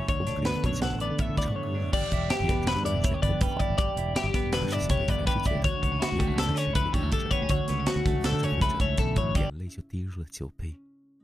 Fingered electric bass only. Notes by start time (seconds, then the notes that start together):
0.09 D2
0.28 D2
0.37 D2
0.56 D3
0.64 F#2
0.73 B1
0.93 A1
1.11 D3
1.29 D3
1.37 D2
1.93 G1
2.11 E1
2.40 G1
2.49 G1
2.59 E1
2.76 G2
2.94 E1
3.23 G1
3.70 G1
3.78 G1
3.96 E1
4.24 G1
4.34 G1
4.45 E1
4.62 G2
4.82 E1
5.09 G1
5.55 C#2
5.65 D2
5.83 C#2
6.12 D2
6.20 D2
6.30 C#2
6.47 D3
6.67 C#2
6.94 D2
7.42 D2
7.50 D2
7.70 C#2
7.96 D2
8.05 D2
8.14 C#2
8.33 D3
8.52 C#2
8.80 C#2
8.98 B1
9.16 A1
9.35 G1